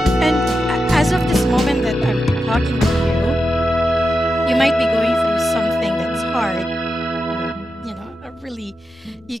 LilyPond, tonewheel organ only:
\new Staff \with { instrumentName = "Tonewheel organ" } { \time 6/8 \key e \major \tempo 4. = 37 <fis b e' a'>4. <dis b cis' a'>4. | <e b e' gis'>2.~ | <e b e' gis'>2. | }